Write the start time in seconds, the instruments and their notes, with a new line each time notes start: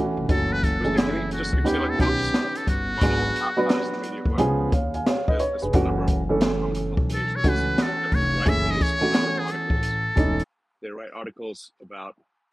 Already playing: upright piano E3 A3 C#4 F#4
0.17 upright bass F1
0.28 upright bass F#1, upright piano E3 A3 C#4 F#4, muted trumpet A4, kick, closed hi-hat
0.53 muted trumpet B4
0.64 muted trumpet A4, kick, closed hi-hat
0.84 upright piano E3 A3 C#4 G#4
0.98 muted trumpet E4, snare, closed hi-hat
1.31 muted trumpet F#4, closed hi-hat
1.53 upright bass C#2, kick
1.64 upright bass D#2, upright piano D#3 B3 C#4 G4, muted trumpet G4, closed hi-hat
1.90 muted trumpet A4
1.98 upright bass B1, upright piano D#3 B3 C#4 F#4, muted trumpet G4, kick, closed hi-hat
2.07 upright piano G4
2.23 closed hi-hat
2.34 snare, closed hi-hat
2.56 muted trumpet A4, closed hi-hat
2.68 upright bass G1, muted trumpet F#4, kick, closed hi-hat
3.01 upright bass G#1, upright piano F#3 B3 D4 G#4, kick, closed hi-hat
3.36 closed hi-hat
3.57 upright piano F#3 B3 D4 B4
3.69 snare, closed hi-hat
3.93 snare
4.03 closed hi-hat
4.25 upright bass F#1, kick
4.37 upright bass C#2, upright piano F3 B3 C#4 G#4, closed hi-hat
4.72 upright bass D#2, upright piano C#5 F5, kick, closed hi-hat
4.94 upright piano F5 G#5, closed hi-hat
5.06 upright piano C#5 F5, snare, closed hi-hat
5.28 upright piano B4 D#5, kick
5.39 upright piano C#5, closed hi-hat
5.62 upright bass F1, upright piano G#4 B4
5.73 upright bass F#1, upright piano E3 A3 C#4 F#4, kick, closed hi-hat
6.08 kick, closed hi-hat
6.29 upright piano E3 A3 C#4 A4
6.41 snare, closed hi-hat
6.75 closed hi-hat
6.97 upright bass B1, kick
7.09 closed hi-hat
7.14 muted trumpet A4
7.36 muted trumpet C#5
7.43 upright bass C#2, upright piano E3 A3 C#4 F#4, kick, closed hi-hat
7.49 muted trumpet B4
7.78 snare, closed hi-hat
7.82 muted trumpet A4
8.12 upright bass F1, muted trumpet C#5, kick, open hi-hat
8.45 upright bass F#1, upright piano E3 A3 C#4 G#4, muted trumpet E5, kick, closed hi-hat
8.71 muted trumpet D#5
8.81 muted trumpet C#5, kick, closed hi-hat
9.01 upright piano E3 A3 C#4 F#4
9.14 snare, closed hi-hat
9.39 muted trumpet G#4
9.48 muted trumpet A4, closed hi-hat
9.70 upright bass A1, kick
9.83 closed hi-hat
10.16 upright bass E1, upright piano E3 A3 C#4 D#4, kick, closed hi-hat
10.39 closed hi-hat